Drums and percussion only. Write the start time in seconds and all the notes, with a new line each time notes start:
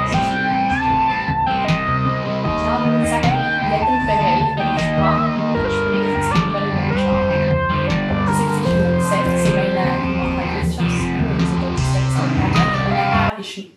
0.12 kick, snare
0.70 floor tom
0.90 kick
1.28 floor tom, mid tom
1.68 kick, snare
1.87 floor tom
2.45 kick, floor tom
3.04 floor tom
3.23 kick, snare
3.81 floor tom
4.01 kick
4.40 floor tom, mid tom
4.79 kick, snare
4.98 floor tom
5.56 kick, floor tom
6.15 floor tom
6.34 kick, snare
6.93 floor tom
7.12 kick
7.51 floor tom, mid tom
7.89 kick, snare
8.09 floor tom
8.67 kick, floor tom
9.25 floor tom
9.44 kick, snare
9.83 mid tom
10.03 floor tom
10.22 kick
10.61 floor tom
11.00 kick
11.19 floor tom, mid tom
11.39 snare
11.57 floor tom
11.77 kick, floor tom, crash, tambourine
11.97 tambourine
12.16 tambourine
12.35 floor tom, tambourine
12.53 kick, snare, tambourine
12.73 tambourine
13.13 floor tom, tambourine